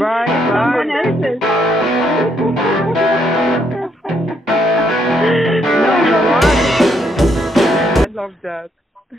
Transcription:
0.27 overdriven electric guitar E2 B2 E3
0.46 overdriven electric guitar E2 B2
0.64 muted overdriven electric guitar stroke
1.04 overdriven electric guitar E2 B2
1.23 muted overdriven electric guitar stroke
1.42 overdriven electric guitar A2 E3 A3
1.81 overdriven electric guitar B2 F#3 B3
1.99 overdriven electric guitar E2 B2 E3
2.19 overdriven electric guitar E2 B2
2.38 overdriven electric guitar E2 B2
2.56 overdriven electric guitar G2 D3 G3
2.76 overdriven electric guitar E2 B2
2.95 overdriven electric guitar E3 B3 E4
3.15 overdriven electric guitar E2 B2 E3
3.33 overdriven electric guitar E2 B2 E3
3.53 overdriven electric guitar E2 B2
3.72 muted overdriven electric guitar stroke
4.10 overdriven electric guitar E2 B2
4.29 muted overdriven electric guitar stroke
4.48 overdriven electric guitar A2 E3 A3
4.88 overdriven electric guitar B2 F#3 B3
5.06 overdriven electric guitar E2 B2 E3
5.25 overdriven electric guitar E2 B2
5.45 overdriven electric guitar E2 B2
5.63 overdriven electric guitar D3 A3 D4
5.84 overdriven electric guitar E2 B2 E3
6.02 overdriven electric guitar A2 E3 A3
6.21 overdriven electric guitar E2 B2 E3
6.41 overdriven electric guitar E2 B2 E3, transistor combo organ B3 E4 G#4, kick, crash
6.60 overdriven electric guitar E2 B2, transistor combo organ B3 E4 F#4
6.79 transistor combo organ B3 E4 B4, muted overdriven electric guitar stroke, snare, open hi-hat
6.98 transistor combo organ B3 E4 G#4
7.17 overdriven electric guitar E2 B2, transistor combo organ B3 E4 G#4, kick, open hi-hat
7.35 transistor combo organ B3 E4 G#4, muted overdriven electric guitar stroke
7.55 overdriven electric guitar A2 E3 A3, transistor combo organ A3 E4, snare, open hi-hat
7.59 transistor combo organ A4
7.77 transistor combo organ A3 E4 F#4
7.93 overdriven electric guitar B2 F#3 B3, transistor combo organ B3 E4 G#4, kick, open hi-hat

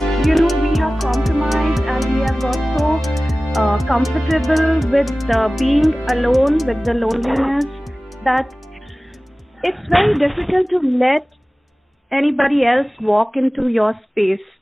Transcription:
Already playing: sub bass G1, upright piano G3 F4, string section G3 D4 F4 B4
0.00 upright piano D4
0.24 upright piano G3, kick, closed hi-hat
0.37 closed hi-hat
0.50 upright piano F4, closed hi-hat
0.74 sub bass A1, string section A3, upright piano A3, kick, closed hi-hat
0.89 string section E4
1.00 upright piano G4, closed hi-hat
1.13 string section C5, closed hi-hat
1.22 string section G4
1.26 upright piano G3, kick, closed hi-hat
1.51 upright piano G4, closed hi-hat
1.77 upright piano G3, kick, closed hi-hat
2.02 upright piano C4, closed hi-hat
2.27 upright piano G3, kick, closed hi-hat
2.41 closed hi-hat
2.53 upright piano E4, closed hi-hat
2.78 sub bass D2, string section D3, upright piano A3, kick, closed hi-hat
2.93 string section D4
3.04 upright piano D4, closed hi-hat
3.17 closed hi-hat
3.29 upright piano A3, kick, closed hi-hat
3.55 upright piano F4, closed hi-hat
3.71 string section F4
3.80 upright piano C4, kick, closed hi-hat
4.05 upright piano A4, closed hi-hat
4.31 upright piano A3, kick, closed hi-hat
4.44 closed hi-hat
4.56 upright piano A4, closed hi-hat
4.82 sub bass A1, upright piano G3, string section A3, kick, closed hi-hat
5.07 upright piano C4, string section E4, closed hi-hat
5.20 closed hi-hat
5.32 upright piano G4, kick, closed hi-hat
5.58 upright piano E4, closed hi-hat
5.72 string section G4
5.83 upright piano G3, kick, closed hi-hat
6.09 upright piano C4, closed hi-hat
6.34 upright piano G3, kick, closed hi-hat
6.47 closed hi-hat
6.60 upright piano E4, closed hi-hat
6.84 sub bass G1, string section G3, upright piano B3, kick, closed hi-hat
7.11 upright piano G4, closed hi-hat
7.22 string section D4, closed hi-hat
7.32 string section B4
7.36 upright piano G3, kick, closed hi-hat
7.61 upright piano G4, closed hi-hat
7.76 string section F4
7.87 upright piano G3, kick, closed hi-hat
8.12 upright piano D4, closed hi-hat
8.37 upright piano G4, kick, closed hi-hat
8.50 closed hi-hat
8.62 upright piano F4, closed hi-hat
8.88 sub bass A1, upright piano G3, string section A3, kick, closed hi-hat
9.06 string section E4
9.13 upright piano C4, closed hi-hat
9.27 closed hi-hat
9.39 upright piano G3, kick, closed hi-hat
9.64 upright piano E4, string section G4, closed hi-hat
9.80 string section C5
9.90 upright piano A3, kick, closed hi-hat
10.15 upright piano G4, closed hi-hat
10.41 upright piano G3, kick, closed hi-hat
10.54 closed hi-hat
10.66 upright piano G4, closed hi-hat
10.92 sub bass D2, string section D3, upright piano A3, kick, closed hi-hat
11.08 string section D4
11.17 upright piano D4, closed hi-hat
11.30 closed hi-hat
11.43 upright piano A4, kick, closed hi-hat
11.49 string section F4
11.68 upright piano F4, closed hi-hat
11.93 upright piano A3, kick, closed hi-hat
12.18 upright piano C5, closed hi-hat
12.44 upright piano A3, kick, closed hi-hat
12.57 closed hi-hat
12.70 upright piano D4, closed hi-hat

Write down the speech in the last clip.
you know we have compromised and we have got so uh, comfortable with uh, being alone with the loneliness that it's very difficult to let anybody else walk into your space.